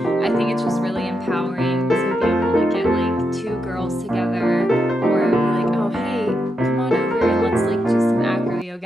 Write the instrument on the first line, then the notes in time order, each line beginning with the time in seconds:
grand piano
0.04 D#3 F3 C4 D#4 G4
0.25 A#3 D4 F4
0.34 D3
0.66 D3 F3 A#3
0.96 G2 B3
1.27 D3 G3 B3
1.58 C3 E4
1.90 E3 G3 C4 E4 A4
2.11 A#4
2.21 F2 A3 F4 A4 C5
2.42 A#4
2.53 D#3 A3 C4 D#4 F4 A4
2.74 G4
2.84 F2 A3 C4 F4 A4
3.16 C3 F3 C4
3.47 C2
3.77 C3 F3 C4
4.09 A#2 D4
4.40 D3 F3 A#3 D4 F4
4.60 G4
4.69 C3 D#4 F4 A4
4.89 C5
5.02 D#3 F3 A3 C4 D#4 G4
5.21 A#3 D4 F4
5.33 D3
5.64 D3 F3 A#3
5.94 G2 B3
6.27 D3 G3 B3
6.58 C3 E4
6.91 E3 G3 C4 E4 A4
7.11 A#4
7.21 F2 F3 A3 D#4 F4 A4 C5
7.42 A4
7.52 A2 F3 C4 D#4 G4
7.84 A#2 A#3 D4 F4
8.15 C3 D#4
8.46 D3 F4